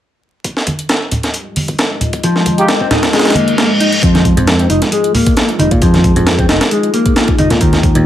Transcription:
0.44 G#3 F4 G4 D#5, kick, closed hi-hat
0.57 snare
0.67 kick, closed hi-hat, high conga
0.79 closed hi-hat
0.89 snare, closed hi-hat
1.11 closed hi-hat, low conga
1.23 snare, closed hi-hat
1.34 closed hi-hat
1.56 closed hi-hat, open hi-hat, high conga
1.68 kick, closed hi-hat
1.79 snare, closed hi-hat
2.01 closed hi-hat, low conga
2.13 kick, closed hi-hat
2.23 F3 G#4, kick, closed hi-hat
2.36 snare
2.46 kick, closed hi-hat, high conga
2.58 G#3 D#4 F4 G4, closed hi-hat
2.68 snare, closed hi-hat
2.80 C4, kick
2.91 D#4, snare, closed hi-hat, low conga
3.03 snare, closed hi-hat
3.13 G#3, snare, closed hi-hat, reverse cymbal
3.19 snare, closed hi-hat
3.25 snare, closed hi-hat
3.30 snare, closed hi-hat
3.35 A#3, closed hi-hat, high conga
3.48 closed hi-hat
3.58 A#3, snare, closed hi-hat
3.80 D#4, closed hi-hat
3.92 closed hi-hat
4.03 F2 F3 D#4 F4 G#4, kick, closed hi-hat
4.15 snare, closed hi-hat, high conga
4.25 kick, closed hi-hat
4.37 F2, closed hi-hat, low conga
4.47 snare, closed hi-hat
4.59 C4, closed hi-hat
4.70 F1 D#4, closed hi-hat
4.82 snare, closed hi-hat
4.92 G#3, closed hi-hat
5.04 closed hi-hat
5.14 A#3, open hi-hat, low conga
5.26 kick, closed hi-hat
5.37 A#3, snare, closed hi-hat
5.49 closed hi-hat
5.59 F1 D#4, closed hi-hat, high conga
5.71 A#2, kick, closed hi-hat
5.82 F2 F3, kick, closed hi-hat
5.94 snare, closed hi-hat, high conga
6.04 kick, closed hi-hat
6.16 F2, closed hi-hat, low conga
6.27 snare, closed hi-hat
6.39 C4, kick, closed hi-hat
6.49 F1 D#4, snare, closed hi-hat
6.61 snare, closed hi-hat
6.71 G#3, closed hi-hat
6.83 closed hi-hat
6.94 A#3, closed hi-hat
7.06 kick, closed hi-hat
7.16 A#3, snare, closed hi-hat
7.28 kick, closed hi-hat
7.38 F1 D#4, closed hi-hat, high conga
7.50 A#2, snare, closed hi-hat, low conga
7.61 D#2 D#3 F#3 C#5, kick, closed hi-hat
7.73 snare, closed hi-hat, high conga
7.83 kick, closed hi-hat
7.95 D#2, closed hi-hat, low conga

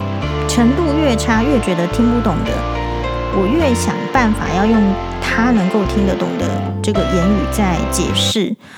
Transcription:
Already playing: G2 C3 E3 G3 C4 E4 G4 C5 D5
0.20 D2 D3 A3 D4 F4 A4 D5
0.51 D4 F4 D5
0.77 D3 A3 D4 F4 A4
1.04 D4 F4 A4
1.33 A1 D3 A3 D4 F4 A4
1.61 F4 A4
1.65 D4
1.88 A1 D3 A3 D4 F4 A4
2.17 D4 F4 A4
2.46 A#1 A#2 D3 A#3 C4 D4 F4 D5
2.74 C4 D4 F4 A#4
3.01 A#2 A#3 C4 D4 F4 C5
3.31 C4 D4 F4 C5
3.58 F2 A#2 D3 A#3 D4 A#4
3.62 C4 F4
3.88 C4 D4 F4
4.15 G1 A#2 A#3 C4 D4 F4
4.43 F1 F2 C3 F3 A3 C4 F4 A4
4.72 F2 F3 A3 C4 F4 A4
5.00 A3 C4 F4 A4
5.27 F2 F3 A3 C4 F4 A4
5.31 C5
5.55 F2 C3 F3 A3 C4 F4 A4
5.83 C2 A3 C4 F4
5.87 A4
6.11 A3 C4 F4 A4
6.39 F2 G2 F3 A3 C4 F4 A4
6.66 A3 C4 F4 A4
6.95 C2 C3 E3 G3 C4 E4 G4 D5 E5
7.22 G4 D5
7.26 E4
7.51 C4 E4 G4 D5
7.77 G4 C5 D5
7.82 E4
8.06 G2 C3 E3 G3 C4 E4 G4 D5

